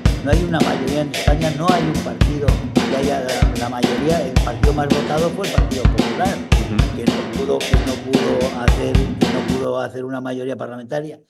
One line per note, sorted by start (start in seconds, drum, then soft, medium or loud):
0.05 kick loud
0.05 closed hi-hat loud
0.33 kick medium
0.33 closed hi-hat medium
0.33 low conga medium
0.49 high conga medium
0.60 snare loud
0.60 closed hi-hat loud
0.60 low conga medium
0.87 closed hi-hat medium
0.87 high conga medium
0.87 low conga medium
1.14 closed hi-hat loud
1.28 kick medium
1.41 closed hi-hat medium
1.41 high conga medium
1.68 snare loud
1.68 closed hi-hat medium
1.82 high conga medium
1.94 closed hi-hat medium
1.94 high conga medium
1.94 low conga medium
2.21 kick loud
2.21 closed hi-hat medium
2.48 kick medium
2.48 closed hi-hat medium
2.48 low conga medium
2.64 high conga medium
2.75 snare loud
2.75 closed hi-hat medium
2.75 low conga medium
2.90 snare soft
3.02 closed hi-hat medium
3.02 high conga medium
3.02 low conga medium
3.28 closed hi-hat loud
3.42 kick medium
3.55 closed hi-hat medium
3.55 high conga medium
3.82 snare loud
3.82 closed hi-hat medium
3.98 high conga medium
4.09 closed hi-hat medium
4.09 high conga medium
4.09 low conga medium
4.36 kick loud
4.36 closed hi-hat loud
4.63 kick medium
4.63 closed hi-hat medium
4.77 high conga medium
4.90 snare loud
4.90 closed hi-hat medium
4.90 low conga medium
5.05 snare soft
5.17 closed hi-hat medium
5.17 high conga medium
5.17 low conga medium
5.43 closed hi-hat medium
5.58 kick medium
5.71 closed hi-hat medium
5.71 high conga medium
5.85 kick medium
5.98 snare loud
5.98 closed hi-hat medium
6.25 closed hi-hat medium
6.25 high conga medium
6.25 low conga medium
6.52 kick loud
6.52 closed hi-hat loud
6.78 kick medium
6.78 closed hi-hat medium
6.78 low conga medium
6.93 high conga medium
7.06 snare loud
7.06 closed hi-hat medium
7.06 low conga medium
7.33 closed hi-hat medium
7.33 high conga medium
7.33 low conga medium
7.60 closed hi-hat medium
7.73 kick medium
7.73 snare soft
7.87 closed hi-hat medium
7.87 high conga medium
8.13 snare loud
8.13 closed hi-hat medium
8.29 high conga medium
8.40 closed hi-hat medium
8.40 high conga medium
8.40 low conga medium
8.67 kick loud
8.67 closed hi-hat medium
8.94 kick medium
8.94 closed hi-hat medium
8.94 low conga medium
9.09 high conga medium
9.21 snare loud
9.21 closed hi-hat loud
9.21 low conga medium
9.36 snare soft
9.48 closed hi-hat medium
9.48 high conga medium
9.48 low conga medium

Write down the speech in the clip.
no hay una mayoría en España, no hay un partido que haya la, mayoría, el partido más votado fue el Partido Popular, uh -huh. que no pudo, que no pudo hacer, que no pudo hacer una mayoría parlamentaria.